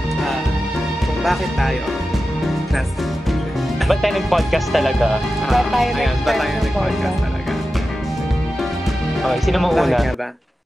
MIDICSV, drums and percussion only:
0, 0, Header, 1, 2, 480
1, 0, Start_track
1, 0, Tempo, 560224
1, 1354, Time_signature, 4, 2, 24, 8
1, 8691, End_track
2, 0, Start_track
2, 0, Title_t, "Drums"
2, 152, Note_on_c, 9, 46, 61
2, 237, Note_off_c, 9, 46, 0
2, 268, Note_on_c, 9, 42, 55
2, 354, Note_off_c, 9, 42, 0
2, 389, Note_on_c, 9, 42, 74
2, 392, Note_on_c, 9, 36, 119
2, 401, Note_on_c, 9, 62, 58
2, 474, Note_off_c, 9, 42, 0
2, 478, Note_off_c, 9, 36, 0
2, 487, Note_off_c, 9, 62, 0
2, 628, Note_on_c, 9, 46, 73
2, 652, Note_on_c, 9, 62, 61
2, 713, Note_off_c, 9, 46, 0
2, 738, Note_off_c, 9, 62, 0
2, 749, Note_on_c, 9, 42, 42
2, 835, Note_off_c, 9, 42, 0
2, 871, Note_on_c, 9, 42, 91
2, 873, Note_on_c, 9, 36, 124
2, 876, Note_on_c, 9, 38, 126
2, 881, Note_on_c, 9, 39, 98
2, 884, Note_on_c, 9, 63, 70
2, 956, Note_off_c, 9, 42, 0
2, 959, Note_off_c, 9, 36, 0
2, 961, Note_off_c, 9, 38, 0
2, 966, Note_off_c, 9, 39, 0
2, 970, Note_off_c, 9, 63, 0
2, 1118, Note_on_c, 9, 46, 76
2, 1204, Note_off_c, 9, 46, 0
2, 1239, Note_on_c, 9, 42, 50
2, 1252, Note_on_c, 9, 63, 95
2, 1324, Note_off_c, 9, 42, 0
2, 1337, Note_off_c, 9, 63, 0
2, 1355, Note_on_c, 9, 36, 123
2, 1356, Note_on_c, 9, 42, 66
2, 1440, Note_off_c, 9, 36, 0
2, 1441, Note_off_c, 9, 42, 0
2, 1596, Note_on_c, 9, 46, 57
2, 1605, Note_on_c, 9, 62, 53
2, 1681, Note_off_c, 9, 46, 0
2, 1691, Note_off_c, 9, 62, 0
2, 1721, Note_on_c, 9, 42, 52
2, 1806, Note_off_c, 9, 42, 0
2, 1830, Note_on_c, 9, 42, 74
2, 1831, Note_on_c, 9, 38, 125
2, 1836, Note_on_c, 9, 36, 108
2, 1845, Note_on_c, 9, 39, 96
2, 1850, Note_on_c, 9, 63, 81
2, 1916, Note_off_c, 9, 38, 0
2, 1916, Note_off_c, 9, 42, 0
2, 1921, Note_off_c, 9, 36, 0
2, 1931, Note_off_c, 9, 39, 0
2, 1936, Note_off_c, 9, 63, 0
2, 2076, Note_on_c, 9, 46, 57
2, 2087, Note_on_c, 9, 62, 35
2, 2087, Note_on_c, 9, 64, 83
2, 2162, Note_off_c, 9, 46, 0
2, 2172, Note_off_c, 9, 62, 0
2, 2172, Note_off_c, 9, 64, 0
2, 2195, Note_on_c, 9, 42, 51
2, 2281, Note_off_c, 9, 42, 0
2, 2317, Note_on_c, 9, 42, 75
2, 2319, Note_on_c, 9, 36, 120
2, 2327, Note_on_c, 9, 62, 52
2, 2403, Note_off_c, 9, 42, 0
2, 2405, Note_off_c, 9, 36, 0
2, 2412, Note_off_c, 9, 62, 0
2, 2560, Note_on_c, 9, 46, 67
2, 2567, Note_on_c, 9, 62, 64
2, 2646, Note_off_c, 9, 46, 0
2, 2653, Note_off_c, 9, 62, 0
2, 2684, Note_on_c, 9, 42, 48
2, 2770, Note_off_c, 9, 42, 0
2, 2797, Note_on_c, 9, 63, 69
2, 2800, Note_on_c, 9, 36, 106
2, 2804, Note_on_c, 9, 39, 84
2, 2804, Note_on_c, 9, 42, 82
2, 2809, Note_on_c, 9, 38, 118
2, 2883, Note_off_c, 9, 63, 0
2, 2886, Note_off_c, 9, 36, 0
2, 2890, Note_off_c, 9, 39, 0
2, 2890, Note_off_c, 9, 42, 0
2, 2895, Note_off_c, 9, 38, 0
2, 3047, Note_on_c, 9, 46, 83
2, 3133, Note_off_c, 9, 46, 0
2, 3163, Note_on_c, 9, 63, 90
2, 3164, Note_on_c, 9, 42, 54
2, 3249, Note_off_c, 9, 63, 0
2, 3250, Note_off_c, 9, 42, 0
2, 3277, Note_on_c, 9, 36, 127
2, 3278, Note_on_c, 9, 42, 57
2, 3363, Note_off_c, 9, 36, 0
2, 3363, Note_off_c, 9, 42, 0
2, 3518, Note_on_c, 9, 62, 57
2, 3522, Note_on_c, 9, 46, 60
2, 3604, Note_off_c, 9, 62, 0
2, 3608, Note_off_c, 9, 46, 0
2, 3645, Note_on_c, 9, 42, 48
2, 3730, Note_off_c, 9, 42, 0
2, 3758, Note_on_c, 9, 36, 113
2, 3761, Note_on_c, 9, 42, 73
2, 3762, Note_on_c, 9, 38, 127
2, 3763, Note_on_c, 9, 39, 109
2, 3775, Note_on_c, 9, 63, 81
2, 3844, Note_off_c, 9, 36, 0
2, 3847, Note_off_c, 9, 38, 0
2, 3847, Note_off_c, 9, 42, 0
2, 3849, Note_off_c, 9, 39, 0
2, 3861, Note_off_c, 9, 63, 0
2, 3997, Note_on_c, 9, 46, 66
2, 4005, Note_on_c, 9, 62, 35
2, 4083, Note_off_c, 9, 46, 0
2, 4091, Note_off_c, 9, 62, 0
2, 4119, Note_on_c, 9, 42, 48
2, 4205, Note_off_c, 9, 42, 0
2, 4235, Note_on_c, 9, 42, 77
2, 4236, Note_on_c, 9, 36, 115
2, 4241, Note_on_c, 9, 62, 57
2, 4321, Note_off_c, 9, 42, 0
2, 4322, Note_off_c, 9, 36, 0
2, 4327, Note_off_c, 9, 62, 0
2, 4476, Note_on_c, 9, 46, 77
2, 4487, Note_on_c, 9, 62, 69
2, 4561, Note_off_c, 9, 46, 0
2, 4573, Note_off_c, 9, 62, 0
2, 4599, Note_on_c, 9, 42, 42
2, 4684, Note_off_c, 9, 42, 0
2, 4715, Note_on_c, 9, 36, 112
2, 4716, Note_on_c, 9, 42, 79
2, 4721, Note_on_c, 9, 38, 122
2, 4721, Note_on_c, 9, 39, 91
2, 4721, Note_on_c, 9, 63, 65
2, 4800, Note_off_c, 9, 36, 0
2, 4802, Note_off_c, 9, 42, 0
2, 4806, Note_off_c, 9, 63, 0
2, 4807, Note_off_c, 9, 38, 0
2, 4807, Note_off_c, 9, 39, 0
2, 4961, Note_on_c, 9, 46, 78
2, 5047, Note_off_c, 9, 46, 0
2, 5076, Note_on_c, 9, 42, 50
2, 5089, Note_on_c, 9, 63, 94
2, 5161, Note_off_c, 9, 42, 0
2, 5174, Note_off_c, 9, 63, 0
2, 5195, Note_on_c, 9, 36, 122
2, 5198, Note_on_c, 9, 42, 61
2, 5280, Note_off_c, 9, 36, 0
2, 5283, Note_off_c, 9, 42, 0
2, 5437, Note_on_c, 9, 46, 57
2, 5437, Note_on_c, 9, 62, 52
2, 5523, Note_off_c, 9, 46, 0
2, 5523, Note_off_c, 9, 62, 0
2, 5557, Note_on_c, 9, 42, 49
2, 5643, Note_off_c, 9, 42, 0
2, 5674, Note_on_c, 9, 38, 124
2, 5674, Note_on_c, 9, 42, 73
2, 5675, Note_on_c, 9, 36, 119
2, 5676, Note_on_c, 9, 39, 106
2, 5687, Note_on_c, 9, 63, 80
2, 5759, Note_off_c, 9, 42, 0
2, 5760, Note_off_c, 9, 38, 0
2, 5761, Note_off_c, 9, 36, 0
2, 5762, Note_off_c, 9, 39, 0
2, 5773, Note_off_c, 9, 63, 0
2, 5917, Note_on_c, 9, 62, 36
2, 5917, Note_on_c, 9, 64, 84
2, 5919, Note_on_c, 9, 46, 64
2, 6003, Note_off_c, 9, 62, 0
2, 6003, Note_off_c, 9, 64, 0
2, 6005, Note_off_c, 9, 46, 0
2, 6039, Note_on_c, 9, 42, 52
2, 6125, Note_off_c, 9, 42, 0
2, 6149, Note_on_c, 9, 62, 57
2, 6156, Note_on_c, 9, 42, 77
2, 6157, Note_on_c, 9, 36, 116
2, 6235, Note_off_c, 9, 62, 0
2, 6242, Note_off_c, 9, 36, 0
2, 6242, Note_off_c, 9, 42, 0
2, 6398, Note_on_c, 9, 46, 75
2, 6405, Note_on_c, 9, 62, 63
2, 6484, Note_off_c, 9, 46, 0
2, 6491, Note_off_c, 9, 62, 0
2, 6519, Note_on_c, 9, 42, 43
2, 6605, Note_off_c, 9, 42, 0
2, 6633, Note_on_c, 9, 63, 76
2, 6638, Note_on_c, 9, 36, 111
2, 6639, Note_on_c, 9, 42, 75
2, 6642, Note_on_c, 9, 39, 93
2, 6643, Note_on_c, 9, 38, 115
2, 6719, Note_off_c, 9, 63, 0
2, 6724, Note_off_c, 9, 36, 0
2, 6724, Note_off_c, 9, 42, 0
2, 6728, Note_off_c, 9, 39, 0
2, 6729, Note_off_c, 9, 38, 0
2, 6884, Note_on_c, 9, 46, 82
2, 6970, Note_off_c, 9, 46, 0
2, 7002, Note_on_c, 9, 42, 54
2, 7005, Note_on_c, 9, 63, 101
2, 7087, Note_off_c, 9, 42, 0
2, 7091, Note_off_c, 9, 63, 0
2, 7118, Note_on_c, 9, 36, 122
2, 7122, Note_on_c, 9, 42, 65
2, 7204, Note_off_c, 9, 36, 0
2, 7208, Note_off_c, 9, 42, 0
2, 7362, Note_on_c, 9, 46, 60
2, 7363, Note_on_c, 9, 62, 47
2, 7448, Note_off_c, 9, 46, 0
2, 7449, Note_off_c, 9, 62, 0
2, 7481, Note_on_c, 9, 42, 48
2, 7566, Note_off_c, 9, 42, 0
2, 7599, Note_on_c, 9, 36, 108
2, 7599, Note_on_c, 9, 38, 127
2, 7599, Note_on_c, 9, 42, 72
2, 7604, Note_on_c, 9, 39, 108
2, 7613, Note_on_c, 9, 63, 76
2, 7685, Note_off_c, 9, 36, 0
2, 7685, Note_off_c, 9, 38, 0
2, 7685, Note_off_c, 9, 42, 0
2, 7689, Note_off_c, 9, 39, 0
2, 7699, Note_off_c, 9, 63, 0
2, 7843, Note_on_c, 9, 46, 63
2, 7928, Note_off_c, 9, 46, 0
2, 7959, Note_on_c, 9, 42, 54
2, 8045, Note_off_c, 9, 42, 0
2, 8078, Note_on_c, 9, 42, 81
2, 8079, Note_on_c, 9, 36, 120
2, 8083, Note_on_c, 9, 62, 56
2, 8164, Note_off_c, 9, 42, 0
2, 8165, Note_off_c, 9, 36, 0
2, 8169, Note_off_c, 9, 62, 0
2, 8318, Note_on_c, 9, 46, 67
2, 8333, Note_on_c, 9, 62, 62
2, 8404, Note_off_c, 9, 46, 0
2, 8419, Note_off_c, 9, 62, 0
2, 8433, Note_on_c, 9, 42, 47
2, 8519, Note_off_c, 9, 42, 0
2, 8552, Note_on_c, 9, 42, 75
2, 8556, Note_on_c, 9, 36, 116
2, 8557, Note_on_c, 9, 38, 114
2, 8559, Note_on_c, 9, 63, 71
2, 8565, Note_on_c, 9, 39, 85
2, 8638, Note_off_c, 9, 42, 0
2, 8642, Note_off_c, 9, 36, 0
2, 8643, Note_off_c, 9, 38, 0
2, 8645, Note_off_c, 9, 63, 0
2, 8651, Note_off_c, 9, 39, 0
2, 8691, End_track
0, 0, End_of_file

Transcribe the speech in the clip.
Uh, kung bakit tayo nas Ba't tayo nag-podcast talaga? ah, Ba't tayo nag-start ba't tayo ng nag-podcast podcast? talaga? Ayan, sige. Okay, sino mo Bakit una? nga ba?